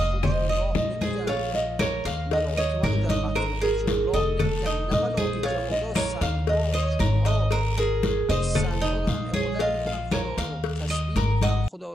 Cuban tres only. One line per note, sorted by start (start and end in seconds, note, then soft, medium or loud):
0.00 0.23 D#5 medium
0.23 0.49 C5 medium
0.49 1.00 D#5 medium
1.02 1.27 G#4 medium
1.27 1.78 F4 medium
1.79 2.05 A#4 medium
2.05 2.56 F5 medium
2.57 2.83 D#5 medium
2.84 3.09 A#4 medium
3.10 3.35 D#5 medium
3.36 3.61 A#4 medium
3.62 4.12 G#4 medium
4.14 4.39 D#5 medium
4.40 4.65 A4 medium
4.66 5.16 D#4 medium
5.17 5.43 G#4 medium
5.43 5.94 F4 medium
5.96 6.21 A#4 medium
6.22 6.72 F5 medium
6.74 6.99 D#5 medium
7.00 7.25 A#4 medium
7.26 7.51 D#5 medium
7.52 7.77 A#4 medium
7.78 8.28 G#4 medium
8.30 8.55 D#5 medium
8.55 8.81 A4 medium
8.81 9.32 D#4 medium
9.34 9.59 G#4 medium
9.60 10.10 F4 medium
10.12 10.37 A#4 medium
10.38 10.89 F5 medium
10.90 11.15 D#5 medium
11.16 11.42 A#4 medium
11.43 11.68 D#5 medium